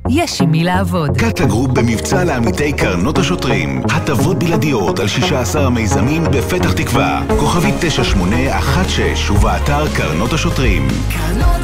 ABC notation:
X:1
M:4/4
L:1/8
Q:1/4=87
K:F#m
V:1 name="Analog synth bass" clef=bass
F,, C, F,, F,, C, A, C, F, | E, C, C, A,, C, A, F, F, | F,, C, F,, F,, C, A, C, F, | E, C, C, A,, C, A, F, F, |]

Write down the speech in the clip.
יש עם מי לעבוד. קאטה גרופ במבצע לעמיתי קרנות השוטרים. הטבות בלעדיות על 16 המיזמים בפתח תקווה. כוכבית 9816 ובאתר קרנות השוטרים. קרנות